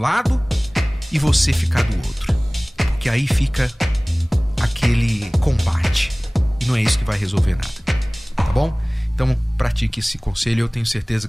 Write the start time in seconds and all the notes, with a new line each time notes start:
0.25 A1, kick, closed hi-hat
0.51 A1, kick, snare, closed hi-hat, open hi-hat
0.64 closed hi-hat
0.76 kick, snare, clap, closed hi-hat
1.02 closed hi-hat, open hi-hat
1.15 snare, closed hi-hat
1.27 E2, kick, closed hi-hat
1.52 snare, closed hi-hat, open hi-hat
1.66 closed hi-hat
1.77 kick, snare, clap, closed hi-hat
1.91 E1, snare, closed hi-hat
2.03 closed hi-hat, open hi-hat
2.17 snare, closed hi-hat
2.29 A1, kick, closed hi-hat, open hi-hat
2.54 A1, closed hi-hat, open hi-hat
2.68 closed hi-hat
2.79 kick, snare, clap, closed hi-hat
3.05 closed hi-hat, open hi-hat
3.19 closed hi-hat
3.30 kick, closed hi-hat
3.56 G1, closed hi-hat, open hi-hat
3.69 closed hi-hat
3.81 G1, kick, snare, clap, closed hi-hat
3.95 closed hi-hat
4.07 E2, closed hi-hat, open hi-hat
4.20 closed hi-hat
4.32 A1, kick, closed hi-hat
4.58 A1, kick, snare, closed hi-hat, open hi-hat
4.71 closed hi-hat
4.83 kick, snare, clap, closed hi-hat
5.08 closed hi-hat, open hi-hat
5.22 snare, closed hi-hat
5.34 E2, kick, closed hi-hat
5.59 snare, closed hi-hat, open hi-hat
5.73 closed hi-hat
5.84 kick, snare, clap, closed hi-hat
5.97 E1, snare, closed hi-hat
6.10 closed hi-hat, open hi-hat
6.24 snare, closed hi-hat
6.36 kick, closed hi-hat
6.61 open hi-hat
6.74 closed hi-hat
6.86 kick, clap, closed hi-hat
7.12 open hi-hat
7.25 closed hi-hat
7.37 kick, closed hi-hat
7.63 open hi-hat
7.76 closed hi-hat
7.88 kick, clap, closed hi-hat
8.02 closed hi-hat
8.14 open hi-hat
8.27 closed hi-hat
8.39 A1, kick, clap, floor tom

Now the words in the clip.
lado e você ficar do outro. Porque aí fica aquele combate. E não é isso que vai resolver nada. Tá bom? Então, pratique esse conselho. Eu tenho certeza